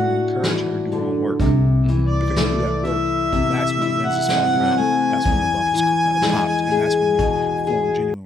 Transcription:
Already playing: A2 D3 A3 D4 F#4 F#5
0.42 E3, snare, closed hi-hat
0.91 D3, closed hi-hat
1.40 C2 C3, kick, closed hi-hat
1.88 E3, closed hi-hat
2.06 D5
2.36 A3, snare, closed hi-hat
2.77 D5
2.85 E4 E5, closed hi-hat
3.32 E2 C3, kick, closed hi-hat
3.81 E4, closed hi-hat
4.05 F#5
4.29 C4, snare, closed hi-hat
4.77 A3 G#5, closed hi-hat
5.25 E2, kick, closed hi-hat
5.74 E3, closed hi-hat
6.22 G#3, snare, closed hi-hat
6.70 G#4, closed hi-hat
7.18 B1 B2, kick, closed hi-hat
7.67 G#4, closed hi-hat

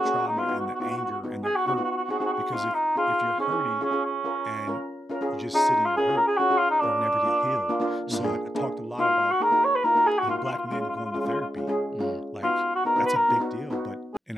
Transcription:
Already playing: F#4
0.05 A#3 C#4 G#4
0.27 D#4
0.36 B3 D#4 F4 F#4
0.47 B3 D#4 F#4
0.59 F#4
0.66 F#4
0.74 F#4
0.80 B3 D#4 F4 F#4
0.90 F#4
0.97 F#4
1.04 F#4
1.11 F#4
1.24 B3 D#4 F#4
1.44 G#4
1.56 F#4
1.66 B3 D#4 F#4
1.75 B3 D#4 F#4
1.79 F4
1.84 F#4
1.91 F#4
1.97 F#4
2.04 F#4
2.09 C4 D#4 F#4 G#4
2.19 C4 D#4 F#4 G#4
2.25 F#4
2.33 F#4
2.52 C4 D#4 F4
2.74 D#4
2.96 C4 D#4 F4 G#4
3.38 C4 C#4 D#4 G#4
3.51 C4 D#4 G#4
3.81 C#4 F4 G#4
3.91 C#4 F4 G#4
4.05 C#4
4.24 C#4 F4 A#4
4.67 C#4 F4 A#4
5.09 C#4 F4 A#4
5.21 C#4 F4 G#4
5.53 C#4 D#4 F4 G#4
5.85 F4
5.97 C#4 F4 G#4 A#4
6.09 C#4 F4 G#4
6.17 A#4
6.27 G#4
6.37 C#4 F4 F#4
6.41 G#4
6.50 C#4 F4 G#4
6.58 F4
6.70 D#4
6.80 C#4 D4 F4 A#4
7.25 A#3 D4 F4
7.69 A#3 D4 F4
7.80 A#3 D4 F4
8.12 A#3 D4 F4
8.23 A#3 D4 G#4
8.55 A#3 D4 G#4
8.98 A#3 D#4 F4 F#4
9.31 F#4
9.40 A#3 D#4 G#4 A#4
9.51 A#3 D#4 F#4
9.64 C#5
9.75 B4
9.84 A#3 D#4 F4 A#4
9.95 A#3 D#4 F#4
10.06 G#4
10.18 F#4
10.28 A#3 D#4 F4 F#4
10.37 F4
10.44 F4
10.52 F4
10.58 F4
10.67 F4
10.71 G#3 C#4 F4
10.80 F4
10.89 F4
10.96 F4
11.05 F4
11.11 G#3 C#4 F4
11.20 F4
11.25 G#3 C#4 F4
11.33 F4
11.41 F4
11.56 G#3 C#4 F4
11.67 G#3 C#4 G#4
11.99 G#3 C#4 F4
12.42 B3 D#4 F4 F#4
12.75 F#4
12.85 B3 D#4 F#4 A#4
12.96 B3 D#4 F#4
13.06 B4
13.16 A#4
13.29 B3 D#4 F#4
13.40 B3 D#4 F#4
13.70 B3 D#4 F#4

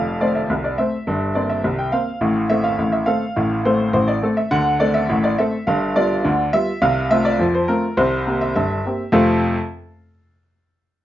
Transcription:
Already playing: F1 F2 F5
0.21 A3 C4 C5 D5
0.35 E5
0.50 C2 C3
0.64 D5
0.78 A3 C4 C5 E5
1.07 G1 G2
1.35 A#3 C4 C5 D5
1.50 E5
1.64 C2 C3
1.79 G5
1.92 A#3 C4 C5 F5
2.21 A1 A2
2.50 A3 C4 A4 E5
2.64 F5
2.79 A1 A2
2.92 E5
3.06 A3 C4 A4 F5
3.36 A1 A2
3.65 A3 C4 A4 C5
3.93 A1 A2 C5
4.08 D5
4.23 A3 C4 A4
4.37 E5
4.51 D2 D3 F#5
4.80 A3 C4 A4 D5
4.94 E5
5.09 A1 A2
5.24 D5
5.38 A3 C4 A4 E5
5.67 G1 G2 F5
5.96 G3 B3 F4 D5
6.24 D2 D3
6.53 G3 B3 F4 E5
6.82 C2 C3 F5
7.11 A3 C4 F4 E5
7.25 D5
7.39 F2 F3
7.55 C5
7.68 A3 C4 F4 A#4
7.97 C2 C3 C5
8.27 A#3 C4 G4
8.41 E5
8.56 G1 G2 E5
8.86 A#3 C4 G4
9.12 F2 C3 A3 C4 F4 A4 F5

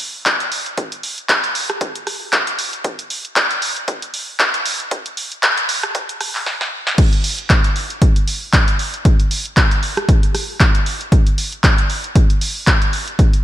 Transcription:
0.00 open hi-hat
0.26 kick, clap, closed hi-hat
0.40 closed hi-hat
0.52 open hi-hat
0.66 closed hi-hat
0.78 kick, closed hi-hat
0.92 closed hi-hat
1.03 open hi-hat
1.18 closed hi-hat
1.29 kick, clap, closed hi-hat
1.44 closed hi-hat
1.55 open hi-hat
1.70 cross-stick, closed hi-hat
1.81 kick, closed hi-hat
1.95 closed hi-hat
2.07 cross-stick, open hi-hat
2.33 kick, clap, closed hi-hat
2.47 closed hi-hat
2.59 open hi-hat
2.73 closed hi-hat
2.84 kick, closed hi-hat
2.99 closed hi-hat
3.10 open hi-hat
3.25 closed hi-hat
3.36 kick, clap, closed hi-hat
3.51 closed hi-hat
3.62 open hi-hat
3.76 closed hi-hat
3.88 kick, closed hi-hat
4.02 closed hi-hat
4.14 open hi-hat
4.40 kick, clap, closed hi-hat
4.54 closed hi-hat
4.66 open hi-hat
4.80 closed hi-hat
4.91 kick, closed hi-hat
5.06 closed hi-hat
5.17 open hi-hat
5.32 closed hi-hat
5.43 kick, clap, closed hi-hat
5.57 closed hi-hat
5.69 open hi-hat
5.83 cross-stick, closed hi-hat
5.95 kick, closed hi-hat
6.09 closed hi-hat
6.21 cross-stick, open hi-hat
6.35 clap
6.46 snare
6.61 snare
6.87 snare
6.98 kick, closed hi-hat, crash
7.13 closed hi-hat
7.24 open hi-hat
7.39 closed hi-hat
7.50 kick, clap, closed hi-hat
7.64 closed hi-hat
7.76 open hi-hat
7.90 closed hi-hat
8.02 kick, closed hi-hat
8.16 closed hi-hat
8.28 open hi-hat
8.53 kick, clap, closed hi-hat
8.68 closed hi-hat
8.79 open hi-hat
8.94 closed hi-hat
9.05 kick, closed hi-hat
9.20 closed hi-hat
9.31 open hi-hat
9.45 closed hi-hat
9.57 kick, clap, closed hi-hat
9.71 closed hi-hat
9.83 open hi-hat
9.97 cross-stick, closed hi-hat
10.09 kick, closed hi-hat
10.23 closed hi-hat
10.35 cross-stick, open hi-hat
10.60 kick, clap, closed hi-hat
10.75 closed hi-hat
10.86 open hi-hat
11.01 closed hi-hat
11.12 kick, closed hi-hat
11.27 closed hi-hat
11.38 open hi-hat
11.52 closed hi-hat
11.64 kick, clap, closed hi-hat
11.78 closed hi-hat
11.90 open hi-hat
12.04 closed hi-hat
12.16 kick, closed hi-hat
12.30 closed hi-hat
12.41 open hi-hat
12.67 kick, clap, closed hi-hat
12.82 closed hi-hat
12.93 open hi-hat
13.08 closed hi-hat
13.19 kick, closed hi-hat
13.33 closed hi-hat

